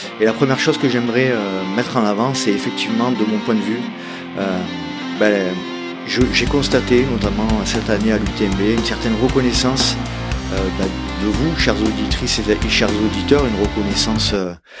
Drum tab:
CC |----------------|----------------|----------------|x---------------|
RD |----------------|----------------|----------------|--x-x-x-x-x-x-x-|
SD |----------------|----------------|----------------|----o-------o---|
T2 |----------------|----------------|----------------|----------------|
FT |----------------|----------------|----------------|----------------|
BD |----------------|----------------|----------------|o-o-----o-o-----|

CC |----------------|x---------------|----------------|
RD |x-x-x-x-x-x-x-x-|--x-x-x-x-x-x-x-|x-x-x-x-x-x-----|
SD |----o-------o---|----o-------o---|----o-------o---|
T2 |----------------|----------------|--------------o-|
FT |----------------|----------------|---------------o|
BD |o-o-----o-o-----|o-o-----o-o---o-|--o-----o-o-----|